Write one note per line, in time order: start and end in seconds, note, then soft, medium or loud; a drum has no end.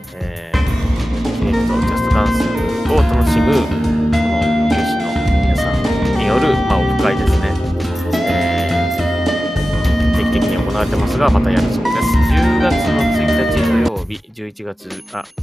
0.53 0.64 C2 medium
0.53 0.62 A#3 medium
0.53 0.62 C4 medium
0.53 0.61 C4 medium
0.53 0.62 D#4 medium
0.53 0.60 C5 medium
0.53 kick medium
0.53 snare medium
0.65 0.92 A#1 medium
0.65 1.08 F3 medium
0.65 1.08 A#3 medium
0.65 1.08 C4 medium
0.65 1.08 D#4 medium
0.65 1.08 G#4 medium
0.65 kick medium
0.65 crash medium
0.83 kick medium
0.96 1.21 A#1 medium
0.96 snare soft
0.96 closed hi-hat medium
1.10 1.65 F3 medium
1.10 1.65 A#3 medium
1.10 1.65 C4 medium
1.10 1.66 D#4 medium
1.10 1.65 G#4 medium
1.10 snare soft
1.25 snare loud
1.25 closed hi-hat medium
1.41 1.78 A#1 medium
1.53 1.68 A#4 medium
1.53 open hi-hat medium
1.69 2.09 F3 medium
1.69 2.09 A#3 medium
1.69 2.09 C4 medium
1.69 2.09 D#4 medium
1.69 2.10 G4 medium
1.69 2.57 C5 medium
1.82 1.96 A#1 medium
1.82 closed hi-hat medium
2.11 2.36 A#1 medium
2.11 2.66 F3 medium
2.11 2.66 A#3 medium
2.11 2.66 C4 medium
2.11 2.66 D#4 medium
2.11 2.66 G#4 medium
2.11 kick medium
2.11 closed hi-hat medium
2.40 snare loud
2.40 closed hi-hat medium
2.55 2.88 A#4 medium
2.68 2.97 F3 medium
2.68 2.97 A#3 medium
2.68 2.97 C4 medium
2.68 2.97 D#4 medium
2.68 2.97 F4 medium
2.68 open hi-hat medium
2.85 2.96 D2 medium
2.85 2.99 G4 medium
2.97 3.23 D#2 medium
2.97 3.29 F4 medium
2.97 kick medium
2.97 closed hi-hat medium
3.14 kick medium
3.26 3.52 D#2 medium
3.26 3.68 F3 medium
3.26 3.68 A#3 medium
3.26 3.68 D4 medium
3.26 3.68 D#4 medium
3.26 3.55 D#4 loud
3.26 3.69 G4 medium
3.26 closed hi-hat medium
3.55 snare loud
3.55 closed hi-hat medium
3.70 4.07 D#2 medium
3.70 4.24 F3 medium
3.70 4.24 A#3 medium
3.70 4.24 D4 medium
3.70 4.25 D#4 medium
3.70 4.25 A#4 medium
3.84 closed hi-hat medium
4.12 4.26 D#2 medium
4.12 4.69 F5 medium
4.12 closed hi-hat medium
4.28 4.67 F3 medium
4.28 4.67 A#3 medium
4.28 4.68 D4 medium
4.28 4.68 D#4 medium
4.28 4.68 G4 medium
4.41 4.66 D#2 medium
4.41 closed hi-hat medium
4.70 5.24 F3 medium
4.70 5.25 A#3 medium
4.70 5.25 D4 medium
4.70 5.25 D#4 medium
4.70 5.25 F4 medium
4.70 5.02 G5 medium
4.70 snare loud
4.70 closed hi-hat medium
5.00 5.55 F5 medium
5.00 open hi-hat medium
5.15 5.26 D2 medium
5.27 5.53 C2 medium
5.27 5.69 D#3 medium
5.27 5.69 A#3 medium
5.27 5.69 C4 medium
5.27 5.69 D4 medium
5.27 5.69 G4 medium
5.27 kick medium
5.27 closed hi-hat medium
5.43 kick medium
5.56 5.82 C2 medium
5.56 5.89 D#5 medium
5.56 snare soft
5.56 closed hi-hat medium
5.72 6.25 D#3 medium
5.72 6.26 A#3 medium
5.72 6.26 C4 medium
5.72 6.26 D4 medium
5.72 6.26 G4 medium
5.72 snare soft
5.84 6.17 A#4 medium
5.84 snare loud
5.84 closed hi-hat medium
6.02 6.38 C2 medium
6.13 7.83 G4 loud
6.13 open hi-hat medium
6.28 6.68 D#3 medium
6.28 6.68 A#3 medium
6.28 6.68 C4 medium
6.28 6.68 D4 medium
6.28 6.68 F4 medium
6.28 snare soft
6.41 6.57 C2 medium
6.41 closed hi-hat medium
6.70 6.96 C2 medium
6.70 7.24 D#3 medium
6.70 7.25 A#3 medium
6.70 7.24 C4 medium
6.70 7.25 D4 medium
6.70 7.25 G4 medium
6.70 kick medium
6.70 closed hi-hat medium
6.99 snare loud
6.99 closed hi-hat medium
7.16 snare soft
7.27 7.78 F2 medium
7.27 7.82 F3 medium
7.27 7.82 A3 medium
7.27 7.82 C4 medium
7.27 7.82 D#4 medium
7.27 7.82 G4 medium
7.27 kick medium
7.27 open hi-hat medium
7.55 closed hi-hat medium
7.84 8.10 F2 medium
7.84 8.26 F3 medium
7.84 8.27 A3 medium
7.84 8.27 C4 medium
7.84 8.27 D#4 medium
7.84 8.27 A4 loud
7.84 closed hi-hat medium
8.13 8.69 F5 loud
8.13 snare loud
8.13 closed hi-hat medium
8.28 8.66 F2 medium
8.28 8.82 F3 medium
8.28 8.82 A3 medium
8.28 8.82 C4 medium
8.28 8.83 D#4 medium
8.28 8.83 G4 medium
8.41 closed hi-hat medium
8.69 8.85 F2 medium
8.69 9.01 F5 medium
8.69 closed hi-hat medium
8.85 9.25 F3 medium
8.85 9.25 A3 medium
8.85 9.25 C4 medium
8.85 9.25 D#4 medium
8.85 9.25 G4 medium
8.98 9.24 F2 medium
8.98 9.28 D#5 medium
8.98 closed hi-hat medium
9.26 9.81 F3 medium
9.26 9.81 A3 medium
9.26 9.82 C4 medium
9.26 9.82 D#4 medium
9.26 9.82 A4 medium
9.26 9.56 D#5 medium
9.26 snare loud
9.26 closed hi-hat medium
9.43 snare soft
9.55 9.70 G1 medium
9.55 10.68 D#5 medium
9.55 open hi-hat medium
9.73 9.84 A1 medium
9.84 10.10 A#1 medium
9.84 12.12 C3 medium
9.84 10.27 F3 medium
9.84 12.12 G#3 medium
9.84 10.27 A#3 medium
9.84 10.27 C4 medium
9.84 10.27 D#4 medium
9.84 10.27 G#4 medium
9.84 kick medium
9.84 closed hi-hat medium
10.01 kick medium
10.13 10.39 A#1 medium
10.13 closed hi-hat medium
10.28 10.82 F3 medium
10.28 10.82 A#3 medium
10.28 10.82 C4 medium
10.28 10.83 D#4 medium
10.28 10.83 G#4 medium
10.42 snare loud
10.42 closed hi-hat medium
10.58 10.94 A#1 medium
10.70 open hi-hat medium
10.85 11.25 F3 medium
10.85 11.25 A#3 medium
10.85 11.25 C4 medium
10.85 11.26 D#4 medium
10.85 11.25 F4 loud
10.99 11.13 A#1 medium
10.99 closed hi-hat medium
11.27 11.53 A#1 medium
11.27 11.81 F3 medium
11.27 11.82 A#3 medium
11.27 11.82 C4 medium
11.27 11.82 D#4 medium
11.27 11.82 G#4 medium
11.27 kick medium
11.27 closed hi-hat medium
11.57 snare loud
11.57 closed hi-hat medium
11.85 12.14 F3 medium
11.85 12.14 A#3 medium
11.85 12.14 C4 medium
11.85 12.14 D#4 medium
11.85 12.14 F4 medium
11.85 12.16 C6 loud
11.85 open hi-hat medium
12.02 12.13 A#1 medium
12.12 12.39 D#2 medium
12.12 13.88 D#3 medium
12.12 13.88 G3 medium
12.12 12.32 A#5 medium
12.12 kick loud
12.12 closed hi-hat medium
12.30 12.46 G5 loud
12.30 kick medium
12.41 12.67 D#2 medium
12.41 12.83 F3 medium
12.41 12.84 A#3 medium
12.41 12.83 D4 medium
12.41 12.84 D#4 medium
12.41 12.84 G4 medium
12.41 12.58 A#5 medium
12.41 closed hi-hat medium
12.60 12.71 G5 medium
12.71 12.89 F5 medium
12.71 snare loud
12.71 closed hi-hat medium
12.87 13.23 D#2 medium
12.87 13.40 F3 medium
12.87 13.40 A#3 medium
12.87 13.40 D4 medium
12.87 13.40 D#4 medium
12.87 13.40 F4 medium
12.87 12.99 D#5 medium
12.99 13.17 F5 medium
12.99 closed hi-hat medium
13.15 13.27 D#5 medium
13.28 13.42 D#2 medium
13.28 13.83 D#5 medium
13.28 closed hi-hat medium
13.42 13.82 F3 medium
13.42 13.82 A#3 medium
13.42 13.82 D#4 medium
13.42 13.82 A#4 medium
13.56 13.81 D#2 medium
13.56 closed hi-hat medium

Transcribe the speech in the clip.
えー、キネクト、ジャストダンスを楽しむ、この有志の皆さんによる、まあ、オフ会ですね。えー、定期的に行われてますが、またやるそうです。10月の1日土曜日、11月、あ、